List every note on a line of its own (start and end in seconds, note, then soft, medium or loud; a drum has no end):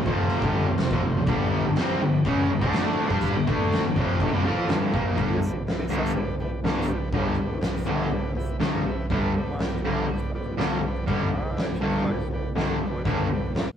0.06 0.42 F2 medium
0.06 0.43 C3 medium
0.06 0.43 F3 medium
0.06 0.26 C4 medium
0.06 0.25 F4 medium
0.06 0.25 C5 loud
0.06 kick loud
0.28 0.49 C4 medium
0.28 0.49 F4 medium
0.28 0.50 C5 loud
0.28 crash medium
0.42 0.67 G2 medium
0.42 0.67 D3 medium
0.42 0.67 G3 medium
0.42 kick loud
0.54 0.74 C4 medium
0.54 0.74 F4 medium
0.54 0.74 C5 loud
0.67 0.87 F2 medium
0.67 0.87 C3 medium
0.77 0.97 C4 loud
0.77 0.98 F4 loud
0.77 0.98 C5 loud
0.77 snare loud
0.77 crash medium
0.91 1.02 F2 medium
0.91 1.02 C3 loud
0.91 kick loud
1.02 1.16 F2 medium
1.02 1.16 C3 medium
1.02 1.23 C4 medium
1.02 1.22 F4 medium
1.02 1.23 C5 medium
1.18 1.28 F2 medium
1.18 1.28 C3 medium
1.26 1.64 G2 loud
1.26 1.64 D3 loud
1.26 1.46 D4 loud
1.26 1.46 G4 loud
1.26 1.47 B4 loud
1.26 kick loud
1.26 crash medium
1.30 1.64 G3 medium
1.50 1.70 D4 loud
1.50 1.71 G4 loud
1.50 1.71 B4 loud
1.66 1.77 G2 medium
1.66 1.76 D3 medium
1.76 2.00 C3 medium
1.76 2.01 G3 loud
1.76 2.01 C4 loud
1.76 1.96 D4 medium
1.76 1.96 G4 medium
1.76 1.96 B4 medium
1.76 snare loud
1.76 crash medium
2.00 2.20 G2 medium
2.00 2.20 D3 medium
2.00 2.21 D4 medium
2.00 2.21 G4 medium
2.00 2.21 B4 loud
2.24 2.49 C#3 loud
2.24 2.49 G#3 loud
2.24 2.49 C#4 loud
2.24 2.44 D4 medium
2.24 2.44 G4 medium
2.24 2.44 B4 medium
2.24 kick loud
2.24 crash medium
2.50 2.62 G2 medium
2.50 2.60 D3 medium
2.50 2.62 D4 medium
2.50 2.62 G4 medium
2.50 2.62 B4 loud
2.61 3.09 D3 medium
2.61 3.09 A3 medium
2.61 3.10 D4 loud
2.61 2.92 D4 medium
2.61 2.91 A4 medium
2.61 2.92 D5 loud
2.61 kick loud
2.73 snare loud
2.73 crash medium
2.99 3.11 D4 medium
2.99 3.11 A4 medium
2.99 3.11 D5 loud
3.09 3.33 G3 medium
3.09 3.34 D4 medium
3.09 3.34 G4 loud
3.09 3.40 G4 medium
3.09 3.40 B4 medium
3.09 3.40 D5 loud
3.09 kick loud
3.23 kick loud
3.23 crash medium
3.35 3.47 G2 medium
3.35 3.45 D3 medium
3.46 3.82 D3 medium
3.46 3.83 A3 loud
3.46 3.83 D4 loud
3.46 3.67 G4 loud
3.46 3.66 B4 loud
3.46 3.67 D5 loud
3.46 kick loud
3.72 3.91 G4 medium
3.72 3.91 B4 medium
3.72 3.91 D5 medium
3.72 snare loud
3.72 crash medium
3.84 3.96 G2 medium
3.84 3.96 D3 medium
3.95 4.20 F2 medium
3.95 4.20 C3 medium
3.95 4.20 F3 loud
3.95 4.15 G4 medium
3.95 4.16 B4 medium
3.95 4.15 D5 medium
3.95 kick loud
4.20 4.32 G2 medium
4.20 4.31 D3 loud
4.20 4.39 G4 medium
4.20 4.40 B4 medium
4.20 4.40 D5 loud
4.20 kick medium
4.20 crash medium
4.32 4.43 C3 medium
4.32 4.44 G3 medium
4.44 4.68 F3 medium
4.44 4.68 C4 medium
4.44 4.69 F4 loud
4.44 4.64 G4 medium
4.44 4.64 B4 medium
4.44 4.64 D5 medium
4.69 4.92 G2 loud
4.69 4.92 D3 loud
4.69 4.93 G3 loud
4.69 4.89 G4 loud
4.69 4.89 B4 loud
4.69 4.89 D5 loud
4.69 snare loud
4.69 crash medium
4.92 5.16 A#2 medium
4.92 5.17 F3 medium
4.92 5.17 A#3 loud
4.92 5.13 G4 medium
4.92 5.13 B4 medium
4.92 5.14 D5 medium
4.92 kick loud
5.16 5.37 G2 medium
5.16 5.37 D3 medium
5.16 5.37 G3 medium
5.16 5.38 G4 loud
5.16 5.38 B4 loud
5.16 kick loud
5.16 floor tom medium
5.21 5.39 D5 loud
5.43 5.63 G4 medium
5.43 5.63 B4 medium
5.43 5.63 D5 medium
5.43 floor tom medium
5.67 5.87 G4 medium
5.67 5.87 B4 medium
5.67 5.87 E5 medium
5.67 snare loud
5.67 floor tom medium
5.89 6.10 G2 medium
5.89 6.10 D3 medium
5.89 6.11 G3 loud
5.89 6.11 G4 medium
5.89 6.11 B4 medium
5.89 6.12 D5 medium
5.89 floor tom medium
6.15 6.35 G4 loud
6.15 6.35 B4 medium
6.15 6.36 D5 loud
6.15 floor tom medium
6.40 6.60 G4 medium
6.40 6.60 B4 medium
6.40 6.61 D5 medium
6.40 floor tom medium
6.64 6.84 G2 loud
6.64 6.84 D3 medium
6.64 6.84 G3 loud
6.64 6.84 G4 medium
6.64 6.84 B4 medium
6.64 6.84 D5 medium
6.64 snare loud
6.64 floor tom medium
6.87 7.09 G4 medium
6.87 7.09 B4 medium
6.87 7.09 D5 medium
6.87 floor tom medium
7.12 7.33 G2 medium
7.12 7.33 D3 medium
7.12 7.34 G3 medium
7.12 7.34 G4 loud
7.12 7.34 B4 loud
7.12 7.34 D5 loud
7.12 kick loud
7.12 floor tom medium
7.37 7.58 G4 medium
7.37 7.58 B4 medium
7.37 7.59 D5 medium
7.37 floor tom medium
7.61 7.82 G4 medium
7.61 7.82 B4 medium
7.61 7.82 D5 medium
7.61 snare loud
7.61 floor tom medium
7.85 8.07 G2 medium
7.85 8.07 D3 medium
7.85 8.07 G3 loud
7.85 8.06 G4 medium
7.85 8.06 B4 medium
7.85 8.07 D5 medium
7.85 floor tom medium
8.10 8.32 G4 medium
8.10 8.32 B4 loud
8.10 8.32 D5 loud
8.10 floor tom medium
8.35 8.57 G4 medium
8.35 8.57 B4 medium
8.35 8.57 E5 medium
8.35 floor tom medium
8.60 8.80 G2 loud
8.60 8.81 D3 medium
8.60 8.81 G3 loud
8.60 8.81 G4 medium
8.60 8.81 B4 medium
8.60 8.82 D5 medium
8.60 snare loud
8.60 floor tom medium
8.85 9.06 G4 medium
8.85 9.07 B4 medium
8.85 9.06 E5 loud
8.85 floor tom medium
9.10 9.30 G2 medium
9.10 9.31 D3 medium
9.10 9.31 G3 medium
9.10 9.31 G4 loud
9.10 9.31 B4 loud
9.10 9.31 D5 loud
9.10 kick loud
9.10 floor tom medium
9.35 9.56 G4 medium
9.35 9.57 B4 medium
9.35 9.57 D5 loud
9.35 floor tom medium
9.59 9.81 B4 medium
9.59 9.81 D5 medium
9.59 snare loud
9.59 floor tom medium
9.63 9.82 G4 medium
9.85 10.05 G2 loud
9.85 10.05 D3 loud
9.85 10.06 G3 medium
9.85 10.05 G4 medium
9.85 10.06 B4 medium
9.85 10.06 D5 medium
9.85 floor tom medium
10.10 10.31 G4 medium
10.10 10.31 B4 medium
10.10 10.31 D5 loud
10.10 floor tom medium
10.34 10.55 G4 medium
10.34 10.55 B4 medium
10.34 10.55 D5 medium
10.34 floor tom medium
10.58 10.78 G2 medium
10.58 10.79 D3 medium
10.58 10.79 G3 loud
10.58 10.78 G4 medium
10.58 10.78 B4 medium
10.58 10.78 D5 medium
10.58 snare loud
10.58 floor tom medium
10.83 11.05 G4 medium
10.83 11.05 B4 medium
10.83 11.05 D5 loud
10.83 floor tom medium
11.07 11.28 G2 medium
11.07 11.28 D3 medium
11.07 11.28 G3 medium
11.07 11.28 G4 loud
11.07 11.28 B4 medium
11.07 11.28 D5 loud
11.07 kick loud
11.07 floor tom medium
11.33 11.53 G4 medium
11.33 11.54 B4 medium
11.33 11.54 D5 medium
11.33 floor tom medium
11.55 11.76 G4 medium
11.55 11.77 B4 medium
11.55 11.77 D5 medium
11.55 snare loud
11.55 floor tom medium
11.81 12.02 G2 medium
11.81 12.02 D3 medium
11.81 12.02 G3 medium
11.81 12.03 G4 medium
11.81 12.03 B4 medium
11.81 floor tom medium
11.85 12.04 D5 medium
12.07 12.27 G4 loud
12.07 12.28 B4 medium
12.07 12.27 D5 loud
12.07 floor tom medium
12.31 12.53 G4 medium
12.31 12.53 B4 medium
12.31 12.53 D5 medium
12.31 floor tom medium
12.55 12.76 G2 medium
12.55 12.76 D3 medium
12.55 12.76 G3 loud
12.55 12.77 G4 medium
12.55 12.77 B4 medium
12.55 12.77 D5 medium
12.55 snare loud
12.55 floor tom medium
12.81 13.02 G4 medium
12.81 13.03 B4 medium
12.81 13.02 D5 medium
12.81 floor tom medium
13.04 13.26 G2 medium
13.04 13.26 D3 medium
13.04 13.26 G3 loud
13.04 13.26 G4 loud
13.04 13.25 B4 loud
13.04 13.26 D5 loud
13.04 kick loud
13.04 floor tom medium
13.30 13.52 G4 medium
13.30 13.52 D5 medium
13.30 floor tom medium
13.35 13.53 B4 medium
13.55 13.72 G4 medium
13.55 13.72 B4 medium
13.55 13.72 D5 medium
13.55 snare loud
13.55 floor tom medium